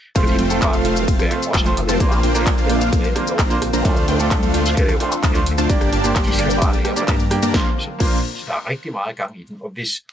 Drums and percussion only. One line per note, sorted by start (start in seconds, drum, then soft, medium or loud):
0.16 kick loud
0.16 closed hi-hat medium
0.16 ride medium
0.16 shaker medium
0.27 closed hi-hat soft
0.27 shaker soft
0.39 open hi-hat loud
0.50 closed hi-hat medium
0.50 shaker medium
0.62 kick loud
0.62 clap loud
0.62 closed hi-hat medium
0.62 ride medium
0.62 shaker medium
0.73 closed hi-hat soft
0.73 shaker soft
0.85 open hi-hat loud
0.96 closed hi-hat medium
0.96 shaker medium
1.08 kick loud
1.08 closed hi-hat medium
1.08 ride medium
1.08 shaker medium
1.19 cross-stick medium
1.19 closed hi-hat soft
1.19 shaker soft
1.31 open hi-hat loud
1.43 closed hi-hat medium
1.43 shaker medium
1.54 kick loud
1.54 clap loud
1.54 closed hi-hat medium
1.54 ride medium
1.54 shaker medium
1.66 closed hi-hat soft
1.66 shaker soft
1.77 open hi-hat loud
1.89 closed hi-hat medium
1.89 shaker medium
2.00 kick loud
2.00 closed hi-hat medium
2.00 ride medium
2.00 shaker medium
2.12 cross-stick medium
2.12 closed hi-hat soft
2.12 shaker soft
2.23 open hi-hat loud
2.35 closed hi-hat medium
2.35 shaker medium
2.46 kick loud
2.46 clap loud
2.46 closed hi-hat medium
2.46 ride medium
2.46 shaker medium
2.58 closed hi-hat soft
2.58 shaker soft
2.70 open hi-hat loud
2.81 closed hi-hat medium
2.81 shaker medium
2.93 kick loud
2.93 closed hi-hat medium
2.93 ride medium
2.93 shaker medium
3.04 closed hi-hat soft
3.04 shaker soft
3.16 cross-stick medium
3.16 open hi-hat loud
3.27 closed hi-hat medium
3.27 shaker medium
3.39 kick loud
3.39 clap loud
3.39 closed hi-hat medium
3.39 ride medium
3.39 shaker medium
3.50 closed hi-hat soft
3.50 shaker soft
3.62 cross-stick medium
3.62 open hi-hat loud
3.73 closed hi-hat medium
3.73 shaker medium
3.85 kick loud
3.85 closed hi-hat medium
3.85 ride medium
3.85 shaker medium
3.97 closed hi-hat soft
3.97 shaker soft
4.08 open hi-hat loud
4.20 closed hi-hat medium
4.20 shaker medium
4.31 kick loud
4.31 clap loud
4.31 closed hi-hat medium
4.31 ride medium
4.31 shaker medium
4.43 closed hi-hat soft
4.43 shaker soft
4.54 open hi-hat loud
4.66 closed hi-hat medium
4.66 shaker medium
4.77 kick loud
4.77 closed hi-hat medium
4.77 ride medium
4.77 shaker medium
4.89 cross-stick medium
4.89 closed hi-hat soft
4.89 shaker soft
5.00 open hi-hat loud
5.12 closed hi-hat medium
5.12 shaker medium
5.23 kick loud
5.23 clap loud
5.23 closed hi-hat medium
5.23 ride medium
5.23 shaker medium
5.35 closed hi-hat soft
5.35 shaker soft
5.46 open hi-hat loud
5.58 closed hi-hat medium
5.58 shaker medium
5.70 kick loud
5.70 closed hi-hat medium
5.70 ride medium
5.70 shaker medium
5.81 cross-stick medium
5.81 closed hi-hat soft
5.81 shaker soft
5.93 open hi-hat loud
6.04 closed hi-hat medium
6.04 shaker medium
6.16 kick loud
6.16 clap loud
6.16 closed hi-hat medium
6.16 ride medium
6.16 shaker medium
6.27 closed hi-hat soft
6.27 shaker soft
6.39 open hi-hat loud
6.50 closed hi-hat medium
6.50 shaker medium
6.62 kick loud
6.62 closed hi-hat medium
6.62 ride medium
6.62 shaker medium
6.73 closed hi-hat soft
6.73 shaker soft
6.85 cross-stick medium
6.85 open hi-hat loud
6.96 closed hi-hat medium
6.96 shaker medium
7.08 kick loud
7.08 clap loud
7.08 closed hi-hat medium
7.08 ride medium
7.08 shaker medium
7.19 closed hi-hat soft
7.19 shaker soft
7.31 cross-stick medium
7.31 open hi-hat loud
7.43 closed hi-hat medium
7.43 shaker medium
7.54 kick loud
7.54 snare medium
8.00 kick loud
8.00 crash medium